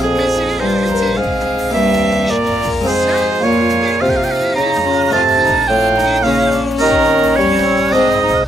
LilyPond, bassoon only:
\new Staff \with { instrumentName = "Bassoon" } { \clef bass \time 3/4 \key f \minor \tempo 4 = 106 f,4 g,4 aes,4 | g,4 bes,4 aes,4 | bes,4 c4 des4 | c4 a,4 des8 r8 |
ees4 g4 aes,4 | }